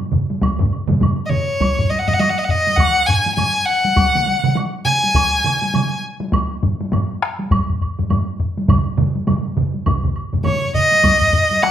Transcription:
0.12 taiko low-mid, taiko mid
0.30 taiko high
0.42 taiko, taiko high, high woodblock
0.59 taiko low-mid, taiko mid
0.73 high woodblock
0.89 taiko low-mid, taiko mid, taiko high
1.00 taiko low-mid, taiko mid, taiko high, high woodblock
1.26 violin D#5, taiko mid
1.30 violin C#5, taiko low-mid
1.61 taiko, taiko high, high woodblock
1.79 taiko low-mid
1.90 violin D#5, taiko high
1.99 violin F#5
2.08 violin D#5, taiko low-mid, taiko high
2.14 violin F#5
2.19 violin D#5, taiko high, high woodblock
2.30 violin F#5
2.38 violin D#5
2.44 violin F#5
2.49 violin D#5, taiko low-mid
2.67 taiko high
2.76 violin F#5, taiko, taiko high, high woodblock
3.06 violin G#5, taiko low-mid, high woodblock
3.26 taiko high
3.35 violin G#5, taiko low-mid, taiko high, high woodblock
3.65 violin F#5
3.85 taiko high
3.96 taiko, taiko high, high woodblock
4.15 taiko mid
4.26 taiko high
4.44 taiko mid, taiko high
4.55 taiko high, high woodblock
4.85 violin G#5, taiko mid
5.04 taiko high
5.14 taiko, taiko high, high woodblock
5.44 taiko mid, high woodblock
5.62 taiko high
5.74 taiko mid, taiko high, high woodblock
6.20 taiko high
6.32 taiko, taiko high, high woodblock
6.63 taiko low-mid, taiko high
6.81 taiko high
6.92 taiko low-mid, taiko high, high woodblock
7.22 taiko rim
7.39 taiko high
7.51 taiko, taiko low-mid, taiko high, high woodblock
7.70 taiko low-mid
7.81 taiko low-mid, high woodblock
7.99 taiko low-mid, taiko high
8.10 taiko low-mid, taiko high, high woodblock
8.40 taiko low-mid
8.57 taiko high
8.69 taiko, taiko low-mid, taiko mid, taiko high, high woodblock
8.98 taiko low-mid, taiko mid, taiko high
9.16 taiko high
9.27 taiko low-mid, taiko mid, taiko high, high woodblock
9.57 taiko low-mid, taiko mid
9.74 taiko high
9.86 taiko, taiko low-mid, taiko mid, taiko high, high woodblock
10.03 taiko low-mid, taiko mid
10.16 high woodblock
10.33 taiko low-mid, taiko mid, taiko high
10.44 violin C#5, taiko low-mid, taiko mid, taiko high, high woodblock
10.74 violin D#5, taiko low-mid, taiko mid
10.92 taiko high
11.04 taiko, taiko low-mid, taiko high, high woodblock
11.21 taiko low-mid
11.33 taiko low-mid
11.51 taiko high
11.62 violin F#5, taiko rim, taiko high, high woodblock

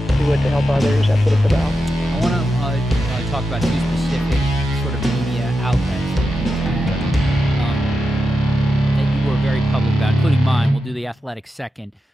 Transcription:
0.08 fingered electric bass C#1, distorted electric guitar C#2, kick, open hi-hat
0.79 fingered electric bass G#1, distorted electric guitar G#2, snare, open hi-hat
1.26 snare
1.49 fingered electric bass E1, distorted electric guitar E2, kick, open hi-hat
2.20 fingered electric bass B1, distorted electric guitar B2, snare, open hi-hat
2.90 fingered electric bass A1, distorted electric guitar A2, kick, open hi-hat
3.61 fingered electric bass E1, distorted electric guitar E2, snare, open hi-hat
4.08 snare
4.32 fingered electric bass C#2, distorted electric guitar C#3, kick, open hi-hat
5.02 fingered electric bass B1, distorted electric guitar B2, snare, open hi-hat
5.73 fingered electric bass F#1, distorted electric guitar F#2, kick, open hi-hat
6.17 fingered electric bass E1, distorted electric guitar E2, kick
6.45 snare
6.66 high tom
6.86 fingered electric bass F#1, distorted electric guitar F#2, mid tom
7.01 floor tom
7.12 fingered electric bass C#1, distorted electric guitar C#2 G#2 C#3, kick, crash

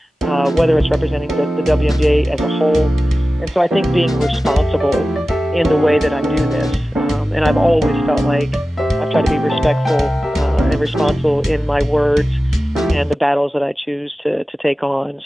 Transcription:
0.21 grand piano F3 C4 E4 A4, kick, ride
0.44 snare
0.57 upright bass C2, kick, hi-hat pedal, ride
0.80 kick
0.93 kick, ride
1.29 grand piano F3 C4 D#4 A4, kick, ride
1.65 upright bass C2, kick, hi-hat pedal, ride
1.89 snare, ride
2.02 kick, hi-hat pedal, ride
2.25 ride
2.38 grand piano F3 A#3 D4 A4, kick, ride
2.74 upright bass C2, kick, hi-hat pedal, ride
2.98 ride
3.11 kick, ride
3.47 kick, ride
3.71 grand piano E3 A#3 C4 G4
3.84 upright bass C2, kick, ride
4.07 snare
4.20 grand piano F5, snare, hi-hat pedal
4.32 snare
4.45 grand piano G4 A4 E5, snare
4.56 upright bass F2, kick, ride
4.80 grand piano D5
4.92 upright bass E2, grand piano F3 A3 E4 G4 C5, kick, hi-hat pedal, ride
5.16 grand piano D5
5.28 upright bass F2, grand piano G4 A4 E5, kick, ride
5.64 upright bass F#2, grand piano D#3 B3 C#4 F#4 A4 C#5, kick, ride
5.78 grand piano G#4
5.88 grand piano C#4 D#4 A4
6.00 upright bass D#2, kick, hi-hat pedal, ride
6.23 grand piano D#3 B3 C#4 A4, ride
6.37 upright bass B1, kick, hi-hat pedal, ride
6.49 snare
6.60 snare, ride
6.73 upright bass A#1, kick, ride
6.95 grand piano D3 A#3 C4 A4, muted upright bass stroke
7.09 upright bass G#1, kick, hi-hat pedal, ride
7.45 upright bass A1, grand piano D3 A#3 C4 C5, kick, ride
7.81 upright bass A#1, grand piano D3 A#3 C4 G#4, kick, ride
8.05 muted upright bass stroke
8.17 upright bass C2, kick, hi-hat pedal, ride
8.40 ride
8.53 upright bass F2, grand piano D5, kick, ride
8.77 grand piano G4 C5 E5
8.90 upright bass A2, kick, ride
9.14 grand piano E3 A3 C4 G4 A5
9.26 upright bass A#2, grand piano G5, kick, hi-hat pedal, ride
9.50 grand piano C5 E5 A5
9.63 upright bass C3, kick, ride
9.85 grand piano A#4 E5 G5, snare
9.99 upright bass C2, kick, ride
10.22 grand piano G4 A#4 E5, muted upright bass stroke
10.35 upright bass C#2, kick, snare, hi-hat pedal, ride
10.58 grand piano C#3 A#3 C4 E4, kick, ride
10.72 upright bass A#1, kick, ride
10.84 snare
10.94 grand piano F3 A3 E4 G4, snare
11.08 upright bass F1, kick, ride
11.44 upright bass A1, kick, hi-hat pedal, ride
11.80 upright bass A#1, kick, ride
12.16 upright bass C2, kick, ride
12.53 upright bass D2, kick, hi-hat pedal, ride
12.75 grand piano F3 A3 E4 G4, snare, ride
12.89 upright bass E2, kick, ride

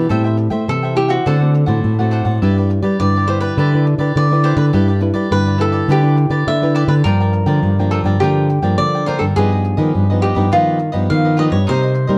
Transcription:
0.09 nylon-string guitar A2 G3 C4 E4, cavaquinho A4 C5 E5 G5
0.24 cavaquinho C5 E5 G5
0.37 muted cavaquinho stroke
0.50 nylon-string guitar A3, cavaquinho C5 E5 G5
0.68 nylon-string guitar C3 E3 G3 C4 E4, cavaquinho A4
0.83 cavaquinho C5 E5 G5
0.96 nylon-string guitar G3 C4 E4, cavaquinho G4 A4 C5 E5 G5
1.09 cavaquinho F#4 C5 E5 G5
1.26 nylon-string guitar D3 A3 C4 F#4, cavaquinho D4 A4 C5 D5 F#5
1.41 nylon-string guitar A3 C4 F#4
1.54 muted cavaquinho stroke
1.66 nylon-string guitar A2 A3 C4 F#4, cavaquinho C5 D5 F#5
1.84 nylon-string guitar A2
1.99 nylon-string guitar A3 C4 F#4, cavaquinho C5 D5 F#5
2.11 cavaquinho D4 C5 D5 F#5
2.25 nylon-string guitar A2, cavaquinho C5 D5 F#5
2.42 nylon-string guitar G2 G3 D4 E4 B4, cavaquinho E4 G4 B4 D5
2.58 cavaquinho G4 B4 D5
2.70 muted cavaquinho stroke
2.82 nylon-string guitar G3, cavaquinho G4 B4 D5
3.00 nylon-string guitar G2 D3 D4 E4 B4, cavaquinho D5
3.16 cavaquinho G4 B4 D5
3.27 nylon-string guitar D4 E4 B4, cavaquinho E4 G4 B4 C5 D5
3.41 cavaquinho G4 B4 D5
3.57 nylon-string guitar D3 G3, cavaquinho E4 G4 B4 D5
3.74 nylon-string guitar D4 E4 B4
3.86 muted cavaquinho stroke
3.98 nylon-string guitar D3, cavaquinho G4 B4 D5
4.16 nylon-string guitar D3 D4 E4 B4, cavaquinho D5
4.31 nylon-string guitar D4 E4 B4, cavaquinho G4 B4 D5
4.44 cavaquinho E4 G4 B4 C5 D5
4.57 nylon-string guitar D3, cavaquinho B4 D5
4.73 nylon-string guitar G2 G3 D4 E4 B4, cavaquinho E4 G4 B4 D5
4.88 cavaquinho G4 B4 D5
5.01 nylon-string guitar D4 E4 B4, muted cavaquinho stroke
5.14 nylon-string guitar G3, cavaquinho G4 B4 D5
5.31 nylon-string guitar G2 D3 D4 E4 B4, cavaquinho B4
5.46 cavaquinho G4 B4 D5
5.58 nylon-string guitar D4 E4 B4, cavaquinho E4 G4 A4 B4 D5
5.72 cavaquinho G4 B4 D5
5.88 nylon-string guitar D3 G3, cavaquinho E4 G4 B4 D5
6.03 nylon-string guitar D4 E4 B4
6.17 muted cavaquinho stroke
6.30 nylon-string guitar D3, cavaquinho G4 B4 D5
6.47 nylon-string guitar D3, cavaquinho E5
6.62 nylon-string guitar D4 E4 B4, cavaquinho G4 B4 D5
6.75 cavaquinho E4 G4 B4 D5
6.88 nylon-string guitar D3, cavaquinho G4 B4 D5
7.04 nylon-string guitar G2 F3 A#3 D4, cavaquinho F4 A#4 D5 G5
7.20 cavaquinho A#4 D5 G5
7.33 muted cavaquinho stroke
7.46 nylon-string guitar D3 F3 A#3 D4, cavaquinho A#4 D5 G5
7.63 nylon-string guitar G2 D3
7.79 nylon-string guitar F3 A#3 D4, cavaquinho A#4 D5 G5
7.91 cavaquinho F4 A4 A#4 D5 G5
8.04 nylon-string guitar G2 F3 A#3 D4, cavaquinho A#4 D5 G5
8.20 nylon-string guitar G2 D3 F3 A#3 D4, cavaquinho F4 G4 A#4 D5 G5
8.49 muted cavaquinho stroke
8.62 nylon-string guitar G2 F3 A#3 D4, cavaquinho A#4 D5 G5
8.78 nylon-string guitar D3, cavaquinho D5
8.95 cavaquinho A#4 D5 G5
9.06 nylon-string guitar F3 A#3 D4, cavaquinho F4 A#4 C5 D5 G5
9.19 nylon-string guitar G2, cavaquinho A4 A#4 D5 G5
9.36 nylon-string guitar G2 F3 B3 D#4, cavaquinho F4 G4 G#4 B4 D#5
9.52 cavaquinho G4 B4 D#5
9.64 muted cavaquinho stroke
9.77 nylon-string guitar D#3 F3 B3 D#4, cavaquinho G4 B4 D#5
9.95 nylon-string guitar G2
10.10 nylon-string guitar F3 B3 D#4, cavaquinho G4 B4 D#5
10.22 cavaquinho F4 G4 B4 D#5
10.35 nylon-string guitar G2 F3 B3 D#4, cavaquinho G4 B4 D#5
10.52 nylon-string guitar G2 D#3 F3 B3 D#4, cavaquinho F4 G4 B4 D#5
10.79 muted cavaquinho stroke
10.92 nylon-string guitar G2 F3 B3, cavaquinho G4 B4 D#5
10.96 nylon-string guitar D#4
11.10 nylon-string guitar G2 D#3, cavaquinho F5
11.25 cavaquinho G4 B4 D#5
11.37 nylon-string guitar F3 B3 D#4, cavaquinho F4 G4 B4 D#5
11.50 nylon-string guitar G2, cavaquinho G4 B4 C#5 D#5
11.67 nylon-string guitar C3 G3 A#3 D#4, cavaquinho D#4 A#4 C5 D#5
11.82 cavaquinho A#4 C5 D#5
11.95 muted cavaquinho stroke
12.07 nylon-string guitar G3 A#3 D#4, cavaquinho A#4 C5 D#5

